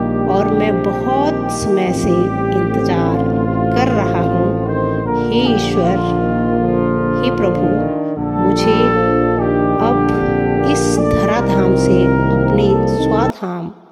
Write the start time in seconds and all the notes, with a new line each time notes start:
Already playing: A#1 D#3 G3 A#3 G4
0.26 D3 D4
0.67 C3
1.07 D#3 C4
1.49 A#3
1.86 A1 F3 C4 G4
2.25 G3
2.65 D3 A3 C4
3.06 F4
3.46 C3 A3 C4
3.86 C3
4.26 F3
4.66 D#3 C5
5.04 A#1 D3 F3 A#3 A#4
5.45 G4
5.83 D3 A#3 F4
6.21 D#3
6.59 D3 F3
7.37 D3 F3 D4
7.76 D#3
8.16 A#1 D3 F3 D4 A4
8.55 G3
8.96 F3 D4
9.36 D#3 G4
9.78 A#1 D3 G3
10.18 C4
10.57 A#3
10.95 A3 D5
11.35 C2 D#3 G3 C4 A#4
11.75 F3
12.17 D#3 F3 A#3
12.58 G3 A4
12.98 C2 D#3 C4 D#4